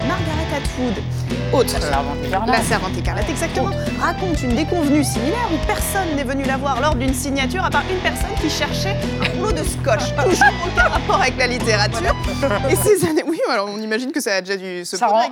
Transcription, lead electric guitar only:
0, 0, Header, 1, 2, 480
1, 0, Start_track
1, 0, Key_signature, 4, "major"
1, 0, Tempo, 643777
1, 485, Time_signature, 4, 2, 24, 8
1, 9614, End_track
2, 0, Start_track
2, 0, Title_t, "Lead electric guitar"
2, 0, Program_c, 0, 29
2, 0, Note_on_c, 0, 76, 95
2, 220, Note_off_c, 0, 76, 0
2, 980, Note_on_c, 0, 71, 81
2, 986, Note_on_c, 0, 74, 79
2, 1206, Note_off_c, 0, 74, 0
2, 1210, Note_off_c, 0, 71, 0
2, 1217, Note_on_c, 0, 68, 64
2, 1223, Note_on_c, 0, 71, 67
2, 1433, Note_off_c, 0, 68, 0
2, 1443, Note_off_c, 0, 71, 0
2, 1456, Note_on_c, 0, 71, 87
2, 1681, Note_off_c, 0, 71, 0
2, 2649, Note_on_c, 0, 79, 104
2, 2761, Note_off_c, 0, 79, 0
2, 2770, Note_on_c, 0, 74, 80
2, 2897, Note_off_c, 0, 74, 0
2, 2897, Note_on_c, 0, 76, 76
2, 3017, Note_off_c, 0, 76, 0
2, 3017, Note_on_c, 0, 79, 78
2, 3124, Note_off_c, 0, 79, 0
2, 3136, Note_on_c, 0, 74, 74
2, 3258, Note_off_c, 0, 74, 0
2, 3258, Note_on_c, 0, 76, 78
2, 3365, Note_off_c, 0, 76, 0
2, 3374, Note_on_c, 0, 79, 85
2, 3483, Note_off_c, 0, 79, 0
2, 3492, Note_on_c, 0, 74, 83
2, 3620, Note_off_c, 0, 74, 0
2, 3620, Note_on_c, 0, 76, 88
2, 3726, Note_off_c, 0, 76, 0
2, 3739, Note_on_c, 0, 79, 97
2, 3846, Note_off_c, 0, 79, 0
2, 3863, Note_on_c, 0, 74, 83
2, 3968, Note_off_c, 0, 74, 0
2, 3987, Note_on_c, 0, 76, 82
2, 4090, Note_off_c, 0, 76, 0
2, 4110, Note_on_c, 0, 75, 84
2, 4561, Note_off_c, 0, 75, 0
2, 6015, Note_on_c, 0, 76, 76
2, 6022, Note_on_c, 0, 79, 87
2, 6245, Note_off_c, 0, 79, 0
2, 6248, Note_off_c, 0, 76, 0
2, 6259, Note_on_c, 0, 68, 81
2, 6263, Note_on_c, 0, 76, 91
2, 6475, Note_off_c, 0, 68, 0
2, 6486, Note_off_c, 0, 76, 0
2, 6496, Note_on_c, 0, 71, 76
2, 6502, Note_on_c, 0, 74, 82
2, 6714, Note_off_c, 0, 71, 0
2, 6725, Note_off_c, 0, 74, 0
2, 6745, Note_on_c, 0, 71, 91
2, 7200, Note_off_c, 0, 71, 0
2, 7463, Note_on_c, 0, 74, 96
2, 7582, Note_off_c, 0, 74, 0
2, 7582, Note_on_c, 0, 76, 88
2, 7690, Note_off_c, 0, 76, 0
2, 7705, Note_on_c, 0, 81, 94
2, 7827, Note_off_c, 0, 81, 0
2, 7827, Note_on_c, 0, 83, 85
2, 7933, Note_off_c, 0, 83, 0
2, 7938, Note_on_c, 0, 80, 90
2, 8165, Note_off_c, 0, 80, 0
2, 8660, Note_on_c, 0, 86, 99
2, 8770, Note_off_c, 0, 86, 0
2, 8904, Note_on_c, 0, 86, 92
2, 9012, Note_off_c, 0, 86, 0
2, 9020, Note_on_c, 0, 83, 90
2, 9149, Note_off_c, 0, 83, 0
2, 9149, Note_on_c, 0, 86, 78
2, 9254, Note_off_c, 0, 86, 0
2, 9268, Note_on_c, 0, 83, 90
2, 9374, Note_off_c, 0, 83, 0
2, 9386, Note_on_c, 0, 79, 86
2, 9493, Note_off_c, 0, 79, 0
2, 9511, Note_on_c, 0, 83, 88
2, 9614, Note_off_c, 0, 83, 0
2, 9614, End_track
0, 0, End_of_file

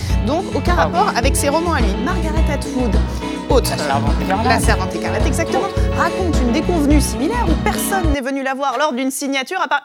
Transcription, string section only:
0, 0, Header, 1, 2, 480
1, 0, Start_track
1, 0, Tempo, 567108
1, 86, Time_signature, 4, 2, 24, 8
1, 6892, End_track
2, 0, Start_track
2, 0, Title_t, "String section"
2, 0, Program_c, 0, 48
2, 80, Note_on_c, 0, 54, 86
2, 80, Note_on_c, 0, 64, 79
2, 81, Note_on_c, 0, 69, 93
2, 1968, Note_off_c, 0, 54, 0
2, 1968, Note_off_c, 0, 64, 0
2, 1969, Note_off_c, 0, 69, 0
2, 2005, Note_on_c, 0, 54, 83
2, 2005, Note_on_c, 0, 71, 99
2, 2009, Note_on_c, 0, 63, 82
2, 3891, Note_off_c, 0, 54, 0
2, 3891, Note_off_c, 0, 71, 0
2, 3893, Note_off_c, 0, 63, 0
2, 3930, Note_on_c, 0, 73, 100
2, 3931, Note_on_c, 0, 57, 81
2, 3931, Note_on_c, 0, 66, 94
2, 5813, Note_off_c, 0, 73, 0
2, 5814, Note_off_c, 0, 57, 0
2, 5814, Note_off_c, 0, 66, 0
2, 5844, Note_on_c, 0, 75, 96
2, 5846, Note_on_c, 0, 57, 76
2, 5847, Note_on_c, 0, 66, 82
2, 6892, Note_off_c, 0, 57, 0
2, 6892, Note_off_c, 0, 66, 0
2, 6892, Note_off_c, 0, 75, 0
2, 6892, End_track
0, 0, End_of_file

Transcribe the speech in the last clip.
Donc aucun rapport avec ses romans à lui. Margaret Atwood, autre. La Servante écarlate. La Servante écarlate, Ouais, exactement. Raconte une déconvenue similaire où personne n'est venu la voir lors d'une signature à part